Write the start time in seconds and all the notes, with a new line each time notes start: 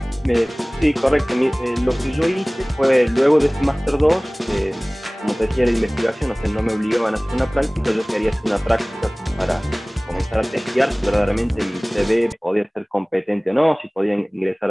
Already playing: G1 G4 A#4 F5 G5
0.02 D4, shaker
0.12 closed hi-hat, shaker
0.25 D2, kick, shaker
0.35 snare, clap, closed hi-hat, shaker
0.49 A#3, snare, shaker
0.58 A#5, snare, closed hi-hat, shaker
0.72 D1 A#3 F4 G4 A4, shaker
0.82 kick, closed hi-hat, shaker
0.96 A#3 F4 G4 A4, snare, closed hi-hat, shaker
1.06 G1 G3, shaker
1.19 D6, kick, closed hi-hat, shaker
1.29 snare, clap, closed hi-hat, shaker
1.43 A#3 F4 G4 A4, shaker
1.53 F4 C6, kick, closed hi-hat, shaker
1.66 A#3 F4 G4 A4 C6, closed hi-hat, shaker
1.76 G1 G3, kick, closed hi-hat, shaker
1.90 snare, shaker
2.00 snare, closed hi-hat, shaker
2.13 D2 C4, closed hi-hat, shaker
2.23 G3, snare, clap, closed hi-hat, shaker
2.36 snare, shaker
2.47 D4, snare, closed hi-hat, shaker
2.59 D1 A#3 F4 G4 A4, snare, shaker
2.69 G3, kick, closed hi-hat, shaker
2.83 snare, closed hi-hat, shaker
2.93 snare, shaker
3.07 kick, closed hi-hat, shaker
3.17 snare, clap, closed hi-hat, shaker
3.30 closed hi-hat, shaker
3.40 G1, snare, closed hi-hat, shaker
3.53 A#3 F4 G4 A4, shaker
3.64 G1 G3, kick, closed hi-hat, shaker
3.77 D4, shaker
3.87 closed hi-hat, shaker
4.00 D2, kick, shaker
4.10 snare, clap, closed hi-hat, shaker
4.24 A#3, snare, shaker
4.34 closed hi-hat, shaker
4.40 snare, closed hi-hat
4.47 D1 A#3 F4 G4 A4, snare, closed hi-hat, shaker
4.52 snare, closed hi-hat
4.57 kick, closed hi-hat, shaker
4.71 A#3 F4 G4 A4, snare, shaker
4.81 G1 G3, open hi-hat, shaker
4.95 shaker
5.05 clap, closed hi-hat, shaker
5.18 A#3 F4 G4 A4, shaker
5.28 F4, snare, closed hi-hat, shaker
5.41 F1 A#3 F4 G4 A4, shaker
5.51 G1 G3 C6, kick, closed hi-hat, shaker
5.65 snare, shaker
5.75 snare, closed hi-hat, shaker
5.88 D2 C4, closed hi-hat, shaker
5.98 G3, snare, clap, closed hi-hat, shaker
6.11 snare, shaker
6.22 D4, kick, closed hi-hat, shaker
6.35 D1 A#3 F4 G4 A4, shaker
6.45 G3, kick, closed hi-hat, shaker
6.59 kick, shaker
6.69 closed hi-hat, shaker
6.82 shaker
6.92 snare, clap, closed hi-hat, shaker
7.05 D6, closed hi-hat, shaker
7.16 G1 D6, closed hi-hat, shaker
7.29 A#3 F4 G4 A4, shaker
7.38 G1 G3, kick, closed hi-hat, shaker
7.52 D4, shaker
7.62 closed hi-hat, shaker
7.76 D2, kick, shaker
7.86 snare, clap, closed hi-hat, shaker
7.99 A#3, snare, shaker
8.09 A#5, snare, closed hi-hat, shaker
8.22 D1 A#3 F4 G4 A4, shaker
8.32 kick, closed hi-hat, shaker
8.46 A#3 F4 G4 A4, snare, closed hi-hat, shaker
8.56 G1 G3, shaker
8.69 kick, closed hi-hat, shaker
8.79 snare, clap, closed hi-hat, shaker
8.93 A#3 F4 G4 A4, shaker
9.03 F4, kick, closed hi-hat, shaker
9.16 A#3 F4 G4 A4, closed hi-hat, shaker
9.26 G1 G3, kick, closed hi-hat, shaker
9.39 snare, shaker
9.49 snare, closed hi-hat, shaker
9.63 D2 C4, closed hi-hat, shaker
9.73 G3, snare, clap, closed hi-hat, shaker
9.86 snare, shaker
9.96 D4, kick, closed hi-hat, shaker
10.10 D1 A#3 F4 G4 A4, shaker
10.20 G3, kick, closed hi-hat, shaker
10.33 kick, shaker
10.43 snare, closed hi-hat, shaker
10.57 snare, closed hi-hat, shaker
10.66 snare, clap, closed hi-hat, shaker
10.80 snare, closed hi-hat, shaker
10.90 G1, snare, closed hi-hat, shaker
11.03 A#3 F4 G4 A4, snare, closed hi-hat, shaker
11.14 G1 G3, kick, closed hi-hat, shaker
11.27 D4, shaker
11.37 closed hi-hat, shaker
11.50 D2, kick, shaker
11.60 snare, clap, closed hi-hat, shaker
11.74 A#3, snare, shaker
11.83 snare, closed hi-hat, shaker
11.91 snare, closed hi-hat
11.97 D1 A#3 F4 G4 A4, snare, closed hi-hat, shaker
12.02 snare, closed hi-hat
12.07 closed hi-hat, shaker
12.21 A#3 F4 G4 A4, shaker